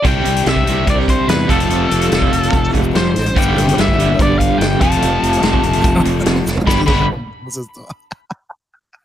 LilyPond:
<<
  \new Staff \with { instrumentName = "Lead electric guitar" } { \time 4/4 \key g \mixolydian \tempo 4 = 145 g''4 e''4 d''8 c''8 b'8 a'8~ | a'2~ a'8 r8 c''4 | g''4 e''4 d''8 f''8 g''8 a''8~ | a''2~ a''8 r4. |
b''8 b''8 r2. | }
  \new Staff \with { instrumentName = "Overdriven electric guitar" } { \clef bass \time 4/4 \key g \mixolydian <c g c' d'>2.~ <c g c' d'>8 <f, c f a c'>8~ | <f, c f a c'>2.~ <f, c f a c'>8 r8 | <g, d g b d'>2.~ <g, d g b d'>8 <f, c f a c'>8~ | <f, c f a c'>2.~ <f, c f a c'>8 r8 |
<g, d g b d' g'>8 <g, d g b d' g'>8 r2. | }
  \new Staff \with { instrumentName = "Overdriven electric guitar" } { \clef bass \time 4/4 \key g \mixolydian <c g c'>4. <c g c'>2 <f, c f>8~ | <f, c f>4 <f, c f>2~ <f, c f>8 r8 | <g, d g>4. <g, d g>2 <f, c f>8~ | <f, c f>4 <f, c f>2~ <f, c f>8 r8 |
<g, d g>8 <g, d g>8 r2. | }
  \new Staff \with { instrumentName = "Fingered electric bass" } { \clef bass \time 4/4 \key g \mixolydian c,8 c,8 c,8 c,8 c,4 e,8 f,,8 | f,,8 f,,8 f,,8 f,,8 f,,8 f,,8 f,,8 a,,8 | g,,8 g,,8 g,,8 g,,8 g,,4 g,,8 f,,8 | f,,8 f,,8 f,,8 f,,8 f,,8 f,,8 f,,8 f,,8 |
g,,8 g,,8 r2. | }
  \new DrumStaff \with { instrumentName = "Drums" } \drummode { \time 4/4 <hh bd>8 hh16 hh16 <hh sn>16 bd16 hh8 <hh bd>8 <hh bd>8 <hh sn>8 <hh bd>16 hh16 | hh8 hh16 hh16 <hh sn>16 bd16 hh16 hh16 <hh bd>8 <hh bd>8 <hh sn>8 <hh sn>16 hh16 | <hh bd>8 hh16 hh16 <hh sn>16 bd16 hh8 <hh bd>8 <hh bd>8 <hh sn>8 <hh bd>16 hh16 | hh8 hh16 hh16 <hh sn>16 bd16 hh16 hh16 <hh bd>8 hh8 <hh sn>8 sn16 tomfh16 |
<bd sn>8 <cymc bd>8 r4 r4 r4 | }
>>